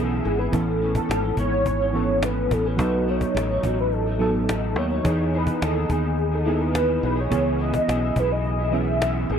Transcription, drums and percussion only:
0.26 cajon slap
0.40 cajon slap
0.53 cajon bass
0.68 cajon slap
0.82 cajon slap
0.95 cajon bass
1.11 cajon slap
1.25 cajon slap
1.37 cajon bass
1.52 cajon slap
1.65 cajon bass, cajon slap
1.95 cajon slap
2.09 cajon slap
2.23 cajon slap
2.36 cajon slap
2.51 cajon bass
2.79 cajon bass
3.08 cajon slap
3.21 cajon bass
3.37 cajon slap
3.63 cajon bass
3.78 cajon slap
3.92 cajon slap
4.07 cajon slap
4.21 cajon slap
4.35 cajon slap
4.49 cajon slap
4.77 cajon slap
4.91 cajon slap
5.05 cajon bass
5.33 cajon slap
5.47 cajon bass
5.62 cajon slap
5.77 cajon slap
5.90 cajon bass
6.18 cajon slap
6.34 cajon slap
6.48 cajon slap
6.62 cajon slap
6.75 cajon slap
7.04 cajon slap
7.18 cajon slap
7.32 cajon bass
7.61 cajon slap
7.73 cajon bass
7.89 cajon slap
8.03 cajon slap
8.16 cajon bass
8.45 cajon slap
8.60 cajon slap
8.74 cajon slap
8.89 cajon slap
9.02 cajon slap
9.30 cajon slap

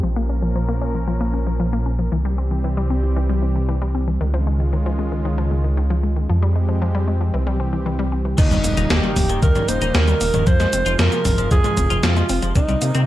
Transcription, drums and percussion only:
8.38 kick, closed hi-hat, crash, cabasa
8.51 closed hi-hat, cabasa
8.64 closed hi-hat, cabasa
8.77 closed hi-hat, cabasa
8.90 snare, closed hi-hat, cabasa
9.03 closed hi-hat
9.16 kick, open hi-hat, mid tom, cabasa
9.30 closed hi-hat, cabasa
9.43 kick, closed hi-hat, cabasa
9.56 closed hi-hat, mid tom, cabasa
9.68 closed hi-hat, cabasa
9.82 closed hi-hat, cabasa
9.95 snare, closed hi-hat, cabasa
10.08 closed hi-hat, cabasa
10.21 open hi-hat, cabasa
10.34 closed hi-hat, mid tom, cabasa
10.47 kick, closed hi-hat, cabasa
10.60 snare, closed hi-hat, cabasa
10.73 closed hi-hat, cabasa
10.86 closed hi-hat, cabasa
10.99 snare, closed hi-hat, cabasa
11.12 closed hi-hat, cabasa
11.25 kick, open hi-hat, mid tom, cabasa
11.38 closed hi-hat, cabasa
11.51 kick, closed hi-hat, cabasa
11.64 closed hi-hat, mid tom, cabasa
11.77 kick, closed hi-hat, mid tom, cabasa
11.90 closed hi-hat, cabasa
12.03 snare, closed hi-hat, cabasa
12.16 closed hi-hat, cabasa
12.29 open hi-hat, cabasa
12.42 closed hi-hat, cabasa
12.56 kick, closed hi-hat, cabasa
12.69 closed hi-hat, cabasa
12.82 closed hi-hat, cabasa
12.95 closed hi-hat, cabasa

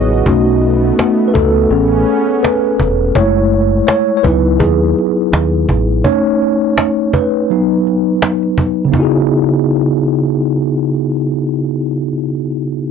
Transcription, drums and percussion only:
0.26 cajon bass
0.64 cajon slap
0.99 cajon slap
1.35 cajon bass
1.73 cajon slap
2.09 cajon slap
2.44 cajon slap
2.65 cajon slap
2.80 cajon bass
3.15 cajon bass
3.53 cajon slap
3.88 cajon slap
4.24 cajon bass
4.60 cajon bass
4.98 cajon slap
5.33 cajon slap
5.69 cajon bass
6.05 cajon bass
6.42 cajon slap
6.78 cajon slap
7.13 cajon bass
7.51 cajon slap
7.87 cajon slap
8.22 cajon slap
8.43 cajon slap
8.58 cajon bass
8.94 cajon bass

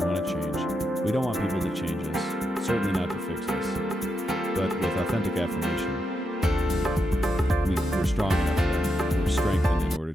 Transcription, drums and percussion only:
0.00 low conga, shaker
0.16 shaker
0.27 high conga, shaker
0.42 shaker
0.54 low conga, shaker
0.69 high conga, shaker
0.80 high conga, low conga, shaker
0.96 shaker
1.07 shaker
1.22 high conga, shaker
1.34 shaker
1.50 high conga, shaker
1.61 high conga, low conga, shaker
1.76 shaker
1.88 high conga, shaker
2.04 shaker
2.14 low conga, shaker
2.30 shaker
2.41 high conga, shaker
2.56 cross-stick, shaker
2.68 low conga, shaker
2.83 high conga, shaker
2.95 cross-stick, high conga, low conga, shaker
3.10 cross-stick, shaker
3.22 shaker
3.37 high conga, shaker
3.48 cross-stick, shaker
3.64 high conga, shaker
3.75 high conga, low conga, shaker
3.91 cross-stick, shaker
4.02 high conga, shaker
4.18 shaker
4.29 low conga, shaker
4.44 shaker
4.56 high conga, shaker
4.71 cross-stick, shaker
4.82 low conga, shaker
4.98 high conga, shaker
5.09 cross-stick, high conga, low conga, shaker
5.24 shaker
5.36 shaker
5.51 high conga, shaker
5.62 shaker
5.78 high conga, shaker
6.43 kick, low conga, shaker
6.59 shaker
6.70 open hi-hat, high conga, shaker
6.85 cross-stick, shaker
6.96 kick, low conga, shaker
7.12 high conga, shaker
7.23 cross-stick, open hi-hat, high conga, low conga, shaker
7.39 cross-stick, shaker
7.50 kick, shaker
7.65 high conga, shaker
7.77 cross-stick, open hi-hat, shaker
7.92 high conga, shaker
8.04 kick, high conga, low conga, shaker
8.19 cross-stick, shaker
8.31 kick, open hi-hat, high conga, shaker
8.47 shaker
8.57 kick, low conga, shaker
8.73 shaker
8.84 open hi-hat, high conga, shaker
8.99 cross-stick, shaker
9.11 kick, low conga, shaker
9.26 high conga, shaker
9.37 cross-stick, open hi-hat, high conga, low conga, shaker
9.53 shaker
9.64 kick, shaker
9.80 high conga, shaker
9.91 open hi-hat, shaker

